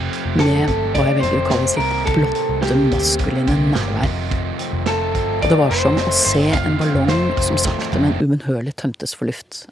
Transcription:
0.00 0.40 F2 medium
0.00 1.85 F2 medium
0.00 0.40 C3 medium
0.00 0.37 F3 medium
0.00 0.39 A3 medium
0.00 0.11 C4 soft
0.00 0.40 C4 medium
0.00 0.42 G4 medium
0.11 0.67 C4 medium
0.11 closed hi-hat medium
0.25 0.61 F1 medium
0.39 0.67 F3 medium
0.39 0.94 A3 medium
0.39 0.68 A3 medium
0.39 0.67 C4 medium
0.39 0.65 G4 medium
0.39 0.94 A4 medium
0.39 snare loud
0.39 closed hi-hat medium
0.67 1.03 G1 medium
0.67 1.25 F3 soft
0.67 1.24 A3 soft
0.67 1.23 C4 medium
0.67 1.24 C4 soft
0.67 1.23 G4 medium
0.67 kick medium
0.67 closed hi-hat medium
0.95 1.50 A3 medium
0.95 1.20 D5 medium
0.95 kick medium
0.95 closed hi-hat medium
1.20 1.71 F1 medium
1.20 2.35 C4 medium
1.20 1.51 G4 soft
1.20 1.74 C5 loud
1.20 closed hi-hat medium
1.25 1.49 F3 soft
1.25 1.50 A3 soft
1.25 1.52 C4 soft
1.50 1.79 F3 medium
1.50 1.79 A3 medium
1.50 1.85 A3 medium
1.50 1.78 C4 medium
1.50 snare medium
1.50 closed hi-hat medium
1.54 1.78 G4 medium
1.77 2.03 C2 medium
1.77 2.06 C3 medium
1.77 2.63 A#3 medium
1.77 2.65 C4 medium
1.77 2.63 G4 medium
1.77 2.05 A#4 medium
1.77 open hi-hat medium
1.81 2.65 C3 soft
1.81 2.63 D#3 soft
2.06 2.31 C2 medium
2.06 4.08 C3 medium
2.06 2.59 A4 medium
2.06 kick loud
2.06 closed hi-hat medium
2.35 2.91 C4 medium
2.35 closed hi-hat medium
2.49 2.85 C2 medium
2.62 2.91 D#3 medium
2.62 3.18 A#3 medium
2.62 2.92 A#3 medium
2.62 2.92 C4 medium
2.62 3.15 G4 medium
2.62 snare loud
2.62 closed hi-hat medium
2.67 2.91 G4 medium
2.91 3.27 D2 medium
2.91 3.46 C4 medium
2.91 3.49 C4 soft
2.91 3.46 G4 medium
2.91 kick medium
2.91 closed hi-hat medium
2.95 3.49 A#3 soft
3.19 3.74 A#3 medium
3.19 kick medium
3.19 closed hi-hat medium
3.47 3.71 C2 medium
3.47 3.75 A#3 soft
3.47 4.58 C4 medium
3.47 3.76 C4 soft
3.47 3.75 G4 medium
3.47 kick medium
3.47 closed hi-hat medium
3.75 3.99 G1 medium
3.75 4.03 D#3 medium
3.75 4.09 A#3 medium
3.75 4.04 A#3 medium
3.75 4.04 C4 medium
3.75 4.03 G4 medium
3.75 snare medium
3.75 closed hi-hat medium
4.03 4.51 F1 loud
4.03 4.29 F2 medium
4.03 4.88 F2 medium
4.03 4.88 C3 medium
4.03 4.86 D#3 medium
4.03 4.86 A3 medium
4.03 4.88 D#4 medium
4.03 4.89 F4 medium
4.03 kick medium
4.03 open hi-hat medium
4.30 6.52 F2 medium
4.30 kick loud
4.30 closed hi-hat medium
4.58 5.14 C4 medium
4.58 closed hi-hat medium
4.73 5.15 F1 loud
4.86 5.15 D#3 medium
4.86 5.42 A3 medium
4.86 5.15 A3 medium
4.86 5.14 D#4 medium
4.86 5.13 F4 medium
4.86 5.42 A4 medium
4.86 snare loud
4.86 closed hi-hat medium
5.14 5.50 G1 medium
5.14 5.73 D#3 soft
5.14 5.71 A3 soft
5.14 5.69 C4 medium
5.14 5.71 D#4 medium
5.14 5.69 F4 medium
5.14 kick medium
5.14 closed hi-hat medium
5.42 5.97 A3 medium
5.42 5.70 D5 medium
5.42 kick medium
5.42 closed hi-hat medium
5.70 6.18 F1 medium
5.70 5.97 D#3 soft
5.70 5.98 A3 soft
5.70 6.24 C4 medium
5.70 5.99 D#4 soft
5.70 5.98 F4 soft
5.70 6.24 C5 medium
5.70 closed hi-hat medium
5.97 6.54 D#3 medium
5.97 7.08 A3 medium
5.97 6.54 A3 medium
5.97 6.55 D#4 medium
5.97 snare medium
5.97 closed hi-hat medium
6.02 6.55 F4 medium
6.25 6.50 G1 medium
6.25 6.79 C4 medium
6.25 6.33 C5 medium
6.25 open hi-hat medium
6.52 6.78 F1 loud
6.52 8.21 F2 medium
6.52 7.10 F2 medium
6.52 7.10 C3 medium
6.52 7.09 D#3 medium
6.52 7.09 A3 medium
6.52 7.11 D#4 medium
6.52 7.12 F4 medium
6.52 7.09 F5 loud
6.52 kick loud
6.52 closed hi-hat medium
6.81 7.35 C4 medium
6.81 closed hi-hat medium
6.95 7.31 F1 loud
7.08 7.37 D#3 medium
7.08 7.63 A3 medium
7.08 7.38 A3 medium
7.08 7.38 D#4 medium
7.08 7.61 C5 medium
7.08 snare loud
7.08 closed hi-hat medium
7.12 7.37 F4 medium
7.36 7.73 F1 medium
7.36 7.94 A3 soft
7.36 7.91 C4 medium
7.36 7.94 D#4 soft
7.36 7.93 F4 soft
7.36 kick medium
7.36 closed hi-hat medium
7.41 7.96 D#3 soft
7.64 8.19 A3 medium
7.64 kick medium
7.64 snare medium
7.78 snare soft
7.92 8.17 F1 loud
7.92 8.21 A3 soft
7.92 8.21 C4 medium
7.92 8.21 D#4 medium
7.92 8.21 F4 medium
7.92 high tom medium
7.96 8.20 D#3 soft

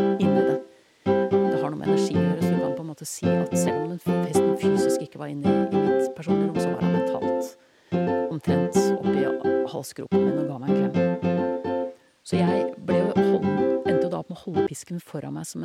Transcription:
0.00 0.11 G3 medium
0.00 0.11 C4 medium
0.00 0.11 E4 medium
0.00 0.12 G4 medium
0.22 0.36 G3 medium
0.22 0.36 C4 medium
0.22 0.36 E4 medium
0.22 0.35 G4 medium
0.36 0.54 C4 soft
0.36 0.53 E4 soft
0.36 0.52 G4 medium
1.06 1.22 G3 medium
1.06 1.22 C4 medium
1.06 1.22 E4 medium
1.06 1.23 G4 medium
1.31 1.45 G3 medium
1.31 1.46 C4 medium
1.31 1.45 E4 medium
1.31 1.44 G4 medium
1.45 1.63 C4 soft
1.45 1.62 E4 soft
1.45 1.62 G4 medium
1.86 2.03 G3 medium
1.86 2.03 C4 medium
1.86 2.04 E4 medium
1.86 2.04 G4 medium
2.14 2.30 F3 medium
2.14 2.31 C4 medium
2.14 2.31 A4 medium
2.14 muted nylon-string guitar stroke medium
2.41 2.55 F3 medium
2.41 2.55 C4 medium
2.41 2.55 F4 medium
2.41 2.53 A4 medium
2.55 2.73 C4 soft
2.55 2.72 F4 soft
2.55 2.71 A4 soft
3.23 3.40 F3 medium
3.23 3.41 C4 medium
3.23 3.41 F4 medium
3.23 3.42 A4 medium
3.51 3.65 F3 medium
3.51 3.66 C4 medium
3.51 3.66 F4 medium
3.51 3.65 A4 medium
3.66 3.83 F4 soft
3.66 3.82 A4 medium
4.06 4.23 F3 medium
4.06 4.24 C4 medium
4.06 4.24 F4 medium
4.06 4.24 A4 medium
4.34 4.51 G3 medium
4.34 4.51 C4 medium
4.34 4.51 E4 medium
4.34 4.51 G4 medium
4.62 4.76 G3 medium
4.62 4.76 C4 medium
4.62 4.77 E4 medium
4.62 4.75 G4 medium
4.76 4.94 C4 soft
4.76 4.93 E4 soft
4.76 4.92 G4 medium
5.44 5.61 G3 medium
5.44 5.61 C4 medium
5.44 5.62 E4 medium
5.44 5.62 G4 medium
5.71 5.85 G3 medium
5.71 5.86 C4 medium
5.71 5.86 E4 medium
5.71 5.85 G4 medium
5.86 6.03 C4 soft
5.86 6.02 G4 medium
6.28 6.44 G3 medium
6.28 6.45 E4 medium
6.28 6.45 G4 medium
6.28 muted nylon-string guitar stroke medium
6.55 6.71 F3 medium
6.55 6.71 C4 medium
6.55 6.72 F4 medium
6.55 6.72 A4 medium
6.81 6.95 F3 medium
6.81 6.95 C4 medium
6.81 6.94 F4 medium
6.81 6.92 A4 medium
6.94 7.13 C4 soft
6.94 7.11 A4 soft
6.94 muted nylon-string guitar stroke soft
7.22 7.40 C4 soft
7.22 7.40 F4 soft
7.22 7.39 A4 medium
7.92 8.06 F3 medium
7.92 8.07 C4 medium
7.92 8.07 F4 medium
7.92 muted nylon-string guitar stroke medium
8.07 8.24 C4 soft
8.07 8.24 F4 soft
8.07 8.23 A4 medium
8.47 8.64 F3 medium
8.47 8.64 C4 medium
8.47 8.64 F4 medium
8.47 8.65 A4 medium
8.74 8.91 G3 medium
8.74 8.92 C4 medium
8.74 8.92 E4 medium
8.74 8.92 G4 medium
9.03 9.17 G3 medium
9.03 9.17 C4 medium
9.03 9.17 E4 medium
9.03 9.15 G4 medium
9.17 9.34 C4 soft
9.17 9.34 E4 soft
9.17 9.33 G4 soft
9.44 9.62 C4 soft
9.44 9.61 E4 soft
9.44 9.61 G4 medium
10.12 10.26 G3 medium
10.12 10.26 C4 medium
10.12 10.26 E4 medium
10.12 10.27 G4 medium
10.27 10.44 C4 soft
10.27 10.43 E4 soft
10.67 10.84 G3 medium
10.67 10.85 C4 medium
10.67 10.85 E4 medium
10.67 10.85 G4 medium
10.94 11.12 F3 medium
10.94 11.12 C4 medium
10.94 11.13 F4 medium
10.94 11.13 A4 medium
11.22 11.37 F3 medium
11.22 11.37 C4 medium
11.22 11.37 F4 medium
11.22 11.36 A4 medium
11.37 11.55 C4 soft
11.37 11.54 F4 soft
11.37 11.54 A4 soft
11.64 11.82 C4 soft
11.64 11.82 F4 soft
11.64 11.81 A4 medium
12.32 12.47 F3 medium
12.32 12.47 C4 medium
12.32 12.47 F4 medium
12.32 12.46 A4 medium
12.47 12.65 C4 soft
12.47 12.64 F4 medium
12.47 12.64 A4 medium
12.88 13.05 F3 medium
12.88 13.06 C4 medium
12.88 13.06 F4 medium
12.88 13.06 A4 medium
13.15 13.32 G3 medium
13.15 13.32 C4 medium
13.15 13.32 E4 medium
13.15 13.33 G4 medium
13.42 13.57 G3 medium
13.42 13.57 C4 medium
13.42 13.56 G4 medium
13.57 13.75 C4 soft
13.57 13.74 E4 soft
13.57 13.74 G4 medium
13.85 14.03 C4 soft
13.85 14.02 E4 soft
13.85 14.01 G4 soft
14.54 14.67 G3 medium
14.54 14.67 E4 medium
14.54 14.67 G4 medium

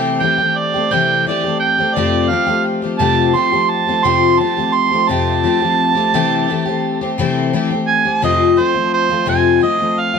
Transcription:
0.00 0.21 C3 medium
0.00 0.19 E3 loud
0.00 0.21 A3 loud
0.00 0.21 C4 loud
0.00 0.22 G4 loud
0.20 0.38 E3 medium
0.20 0.39 A3 medium
0.20 0.38 C4 medium
0.20 0.59 G5 medium
0.24 0.37 G4 medium
0.38 0.74 A3 soft
0.38 0.74 C4 soft
0.38 0.73 G4 soft
0.57 0.94 D5 medium
0.74 0.91 A3 soft
0.74 0.91 C4 soft
0.74 0.91 G4 medium
0.91 1.25 C3 medium
0.91 1.25 E3 medium
0.91 1.26 A3 medium
0.91 1.26 C4 medium
0.91 1.27 G4 medium
0.91 1.25 G5 loud
1.27 1.43 E3 medium
1.27 1.44 A3 medium
1.27 1.45 C4 medium
1.27 1.42 G4 medium
1.27 1.59 D5 medium
1.44 1.79 C4 soft
1.44 1.77 G4 medium
1.48 1.80 A3 soft
1.60 1.96 G5 medium
1.78 1.96 A3 soft
1.78 1.96 C4 medium
1.78 1.95 G4 medium
1.95 2.30 F2 medium
1.95 2.31 C3 medium
1.95 2.29 F3 medium
1.95 2.30 A3 medium
1.95 2.31 C4 medium
1.95 2.31 G4 loud
1.95 2.31 D5 loud
2.29 2.47 F3 medium
2.29 2.48 A3 medium
2.29 2.46 C4 medium
2.29 2.63 F5 medium
2.33 2.45 G4 medium
2.46 2.83 F3 soft
2.46 2.83 A3 soft
2.46 2.82 C4 soft
2.46 2.81 G4 medium
2.82 2.98 F3 soft
2.82 3.00 A3 soft
2.82 2.99 C4 medium
2.82 2.99 G4 medium
2.98 3.34 F2 medium
2.98 3.34 C3 medium
2.98 3.32 F3 medium
2.98 3.33 A3 medium
2.98 3.35 C4 medium
2.98 3.35 G4 medium
2.98 3.38 A5 loud
3.34 3.51 F3 medium
3.34 3.52 A3 medium
3.34 3.52 C4 medium
3.34 3.51 G4 medium
3.34 3.71 C6 medium
3.52 3.88 F3 soft
3.52 3.88 A3 soft
3.52 3.87 C4 medium
3.52 3.85 G4 medium
3.70 4.06 A5 loud
3.87 4.04 F3 soft
3.87 4.04 A3 medium
3.87 4.05 C4 medium
3.87 4.04 G4 medium
4.04 4.39 F2 medium
4.04 4.39 C3 medium
4.04 4.37 F3 medium
4.04 4.39 A3 medium
4.04 4.40 C4 medium
4.04 4.40 G4 medium
4.04 4.41 C6 loud
4.38 4.56 F3 medium
4.38 4.57 A3 medium
4.38 4.57 C4 medium
4.38 4.55 G4 medium
4.38 4.75 A5 loud
4.57 4.93 F3 soft
4.57 4.93 A3 soft
4.57 4.91 C4 medium
4.57 4.90 G4 medium
4.74 5.10 C6 loud
4.91 5.08 F3 soft
4.91 5.09 A3 soft
4.91 5.09 C4 medium
4.91 5.09 G4 medium
5.08 5.44 F2 medium
5.08 5.44 C3 medium
5.08 5.42 F3 medium
5.08 5.43 A3 medium
5.08 5.45 C4 medium
5.08 5.45 G4 loud
5.08 7.14 A5 loud
5.43 5.61 F3 medium
5.43 5.61 A3 medium
5.43 5.61 C4 medium
5.43 5.59 G4 medium
5.61 5.97 F3 soft
5.61 5.96 A3 soft
5.61 5.95 C4 medium
5.61 5.94 G4 medium
5.95 6.14 F3 medium
5.95 6.14 A3 medium
5.95 6.14 C4 medium
5.95 6.13 G4 medium
6.14 6.49 C3 loud
6.14 6.47 E3 medium
6.14 6.49 A3 loud
6.14 6.49 C4 loud
6.14 6.49 G4 loud
6.48 6.66 E3 medium
6.48 6.67 A3 medium
6.48 6.67 C4 medium
6.48 6.64 G4 medium
6.66 7.02 A3 medium
6.66 7.01 C4 medium
6.66 7.00 G4 medium
7.01 7.18 A3 medium
7.01 7.19 C4 medium
7.01 7.18 G4 medium
7.18 7.53 C3 medium
7.18 7.52 E3 loud
7.18 7.53 A3 loud
7.18 7.54 C4 loud
7.18 7.54 G4 loud
7.53 7.71 E3 medium
7.53 7.71 A3 medium
7.53 7.71 C4 medium
7.53 7.69 G4 medium
7.70 8.07 A3 soft
7.70 8.06 C4 soft
7.70 8.04 G4 medium
7.87 8.21 G#5 loud
8.05 8.22 A3 soft
8.05 8.22 C4 medium
8.05 8.23 G4 medium
8.22 8.57 F2 medium
8.22 8.58 C3 medium
8.22 8.56 F3 medium
8.22 8.57 A3 medium
8.22 8.58 C4 medium
8.22 8.59 F4 medium
8.22 8.60 D#5 loud
8.57 8.75 F3 medium
8.57 8.75 A3 medium
8.57 8.74 C4 medium
8.57 8.73 F4 medium
8.57 8.92 C5 medium
8.74 9.11 F3 soft
8.74 9.10 A3 soft
8.74 9.09 C4 soft
8.74 9.08 F4 medium
8.93 9.27 C5 loud
9.09 9.25 F3 soft
9.09 9.26 A3 soft
9.09 9.27 C4 soft
9.09 9.27 F4 medium
9.26 9.62 F2 medium
9.26 9.62 C3 medium
9.26 9.60 F3 medium
9.26 9.61 A3 medium
9.26 9.62 C4 medium
9.26 9.63 F4 medium
9.26 9.62 G#5 medium
9.61 9.79 F3 medium
9.61 9.80 A3 medium
9.61 9.79 C4 medium
9.61 9.77 F4 medium
9.61 10.01 D#5 medium
9.78 10.15 A3 soft
9.78 10.14 C4 soft
9.78 10.12 F4 medium
9.83 10.15 F3 soft
10.00 10.18 F5 medium
10.14 10.18 C4 medium
10.14 10.18 F4 medium

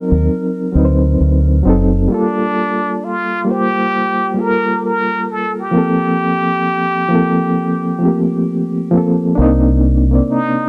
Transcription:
0.00 0.72 F#3 medium
0.00 0.74 C4 medium
0.00 0.76 D#4 medium
0.00 2.13 A#4 loud
0.12 0.27 D#2 medium
0.72 1.15 D2 medium
0.72 1.58 F#3 medium
0.72 1.59 C4 medium
0.76 1.61 D#4 medium
0.76 0.84 B4 medium
0.85 1.65 C5 medium
1.20 1.61 D2 medium
1.63 2.06 F#1 medium
1.63 2.07 F#3 medium
1.63 2.08 C4 medium
1.67 2.09 D#4 medium
1.67 2.10 A4 loud
2.08 3.37 G3 medium
2.08 3.38 A#3 medium
2.12 3.06 D4 loud
2.12 3.39 F4 medium
2.12 3.40 A4 medium
3.04 3.51 F4 loud
3.45 4.31 G3 medium
3.45 4.32 A#3 medium
3.49 4.33 F4 medium
3.49 4.42 G4 loud
3.49 4.34 C5 medium
4.34 5.64 G3 medium
4.34 5.65 A#3 medium
4.39 5.66 F4 medium
4.39 4.48 A4 medium
4.39 4.85 A#4 loud
4.47 5.71 A#4 medium
4.86 5.33 A#4 loud
5.31 5.58 A4 medium
5.59 8.27 G4 loud
5.71 7.01 F3 medium
5.71 7.02 A#3 medium
5.75 7.03 C4 medium
5.75 7.04 A4 loud
7.09 7.95 F3 medium
7.09 7.96 A#3 medium
7.13 7.97 C4 medium
7.13 7.98 A4 medium
7.99 8.86 F3 medium
7.99 8.09 A3 medium
8.03 8.88 C4 medium
8.03 8.89 G4 medium
8.07 8.90 A#3 medium
8.91 9.34 F3 medium
8.91 9.35 A#3 medium
8.95 9.37 C4 medium
8.95 9.38 A4 medium
9.35 10.19 C2 medium
9.35 10.04 A#3 loud
9.35 10.03 D4 loud
9.39 10.05 C4 loud
9.39 10.06 D#4 loud
10.09 10.69 C3 medium
10.09 10.69 A#3 medium
10.13 10.69 C4 medium
10.13 10.69 D5 medium
10.31 10.69 D#4 medium

